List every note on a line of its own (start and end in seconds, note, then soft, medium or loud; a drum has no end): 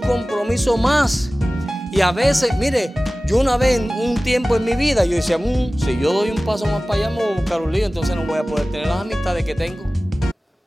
0.00 0.17 F#2 medium
0.00 0.56 G#3 medium
0.00 0.56 A#3 medium
0.00 0.56 C#4 medium
0.00 0.25 C#4 medium
0.00 0.57 F4 medium
0.00 0.25 F4 medium
0.00 0.29 D#5 loud
0.00 kick medium
0.00 closed hi-hat medium
0.04 0.25 A#3 medium
0.04 0.25 F#4 medium
0.04 0.25 A#4 medium
0.21 closed hi-hat medium
0.29 1.09 C#5 medium
0.29 closed hi-hat medium
0.49 0.56 F#2 medium
0.58 1.41 G#3 medium
0.58 1.40 A#3 soft
0.58 1.41 C#4 soft
0.58 1.42 F4 medium
0.58 kick medium
0.58 closed hi-hat medium
0.76 0.84 F#2 loud
0.76 kick medium
0.76 closed hi-hat soft
0.86 1.00 C#2 medium
0.86 snare loud
0.86 clap medium
0.86 closed hi-hat medium
1.04 kick medium
1.04 snare medium
1.13 1.27 B1 medium
1.13 kick medium
1.13 closed hi-hat medium
1.31 1.39 C#2 medium
1.31 closed hi-hat medium
1.41 1.62 D#2 loud
1.41 3.58 F3 medium
1.41 3.57 F#3 medium
1.41 3.58 A#3 medium
1.41 1.67 A#3 medium
1.41 1.67 C#4 medium
1.41 3.58 C#4 medium
1.41 1.67 D#4 medium
1.41 1.67 F#4 medium
1.41 1.67 A#4 loud
1.41 kick loud
1.41 closed hi-hat medium
1.68 2.25 G#5 loud
1.68 closed hi-hat medium
1.86 muted fingered electric bass stroke soft
1.86 closed hi-hat soft
1.96 2.10 D#2 medium
1.96 snare loud
1.96 clap medium
1.96 closed hi-hat medium
2.22 2.37 D#3 loud
2.22 2.45 A#3 medium
2.22 2.45 C#4 medium
2.22 2.45 D#4 medium
2.22 2.45 F#4 medium
2.22 2.45 A#4 medium
2.22 2.49 F#5 medium
2.22 kick medium
2.22 closed hi-hat medium
2.42 closed hi-hat medium
2.50 2.72 D#2 medium
2.50 2.97 F#5 loud
2.50 kick loud
2.50 closed hi-hat medium
2.79 closed hi-hat medium
2.96 3.04 D#2 medium
2.96 3.31 D#5 medium
2.96 kick medium
2.96 closed hi-hat soft
3.06 snare loud
3.06 clap medium
3.06 closed hi-hat medium
3.24 3.31 C#2 medium
3.34 3.47 F#1 medium
3.34 kick loud
3.34 closed hi-hat medium
3.52 3.59 F1 medium
3.52 closed hi-hat medium
3.61 3.82 F#1 medium
3.61 5.51 F3 medium
3.61 5.50 G#3 medium
3.61 5.50 A#3 medium
3.61 3.88 A#3 medium
3.61 3.87 C#4 medium
3.61 5.51 C#4 medium
3.61 3.87 F4 medium
3.61 3.87 F#4 medium
3.61 3.88 A#4 loud
3.61 kick loud
3.61 closed hi-hat medium
3.89 4.41 G#5 loud
3.89 closed hi-hat medium
4.07 muted fingered electric bass stroke soft
4.07 closed hi-hat medium
4.16 4.30 F#1 medium
4.16 snare loud
4.16 clap medium
4.16 closed hi-hat medium
4.43 4.57 F#2 loud
4.43 4.65 A#3 medium
4.43 4.65 C#4 medium
4.43 4.65 F4 medium
4.43 4.65 F#4 medium
4.43 4.65 A#4 medium
4.43 4.68 F#5 medium
4.43 kick medium
4.43 closed hi-hat medium
4.62 closed hi-hat soft
4.67 4.72 F5 medium
4.71 4.93 F#1 loud
4.71 5.18 F#5 loud
4.71 closed hi-hat medium
4.99 kick medium
4.99 closed hi-hat medium
5.17 5.25 G#1 medium
5.17 5.52 D#5 medium
5.17 kick medium
5.17 closed hi-hat soft
5.27 snare loud
5.27 clap medium
5.27 closed hi-hat medium
5.28 clap medium
5.45 5.52 F#1 medium
5.54 5.68 B1 medium
5.54 5.82 G#3 soft
5.54 5.81 A#3 soft
5.54 5.81 C#4 soft
5.54 5.82 D#4 medium
5.54 kick loud
5.54 closed hi-hat medium
5.72 5.80 C#2 medium
5.72 closed hi-hat medium
5.81 6.03 D#2 medium
5.81 7.98 F#3 medium
5.81 7.98 A#3 medium
5.81 6.08 A#3 medium
5.81 6.08 C#4 medium
5.81 7.98 C#4 medium
5.81 6.08 D#4 medium
5.81 7.99 F4 medium
5.81 6.08 F#4 medium
5.81 6.08 A#4 loud
5.81 kick loud
5.81 closed hi-hat medium
6.10 6.61 A#4 medium
6.10 closed hi-hat medium
6.27 muted fingered electric bass stroke soft
6.27 closed hi-hat soft
6.37 6.51 D#2 medium
6.37 snare loud
6.37 clap medium
6.37 clap loud
6.37 closed hi-hat medium
6.64 6.78 D#3 loud
6.64 6.85 A#3 medium
6.64 6.85 C#4 medium
6.64 6.85 D#4 medium
6.64 6.85 F#4 medium
6.64 6.85 A#4 medium
6.64 6.90 D#5 loud
6.64 kick medium
6.64 open hi-hat medium
6.82 closed hi-hat medium
6.92 7.13 D#2 loud
6.92 7.18 C#5 loud
6.92 kick medium
6.92 closed hi-hat medium
7.19 7.71 C#5 loud
7.19 closed hi-hat medium
7.37 7.45 D#2 medium
7.37 kick medium
7.37 closed hi-hat soft
7.47 snare loud
7.47 clap medium
7.47 closed hi-hat medium
7.65 7.72 C#2 medium
7.75 7.88 F#1 loud
7.75 kick loud
7.75 closed hi-hat medium
7.92 8.00 F1 medium
7.92 closed hi-hat medium
8.01 8.23 F#1 loud
8.01 10.18 G#3 medium
8.01 10.18 A#3 medium
8.01 8.28 A#3 medium
8.01 8.28 C#4 medium
8.01 10.19 C#4 medium
8.01 8.28 F4 medium
8.01 10.19 F4 medium
8.01 8.28 F#4 medium
8.01 8.28 A#4 loud
8.01 kick loud
8.01 closed hi-hat medium
8.29 8.86 A#4 medium
8.29 closed hi-hat medium
8.47 muted fingered electric bass stroke soft
8.47 snare medium
8.47 closed hi-hat medium
8.57 8.71 F#1 medium
8.57 snare loud
8.57 clap medium
8.57 clap loud
8.57 closed hi-hat medium
8.84 8.98 F#2 medium
8.84 9.06 A#3 medium
8.84 9.05 C#4 medium
8.84 9.06 F4 medium
8.84 9.06 F#4 medium
8.84 9.06 A#4 medium
8.84 8.90 D#5 loud
8.84 kick medium
8.84 open hi-hat medium
9.03 closed hi-hat medium
9.12 9.33 F#1 medium
9.12 9.91 C#5 medium
9.12 closed hi-hat medium
9.40 kick medium
9.40 closed hi-hat medium
9.57 9.65 G#1 medium
9.57 kick medium
9.57 closed hi-hat soft
9.67 clap medium
9.67 closed hi-hat medium
9.67 high tom medium
9.85 9.92 F#1 medium
9.95 10.08 F#2 medium
9.95 closed hi-hat medium
9.95 mid tom medium
10.12 10.20 C#2 medium
10.12 closed hi-hat medium
10.12 floor tom medium
10.22 10.32 D#2 loud
10.22 10.32 F#3 medium
10.22 10.32 A#3 medium
10.22 10.32 C#4 medium
10.22 10.32 D#4 medium
10.22 10.32 F4 medium
10.22 10.32 F#4 medium
10.22 10.32 A#4 loud
10.22 kick loud
10.22 closed hi-hat medium
10.22 crash loud
10.22 tambourine medium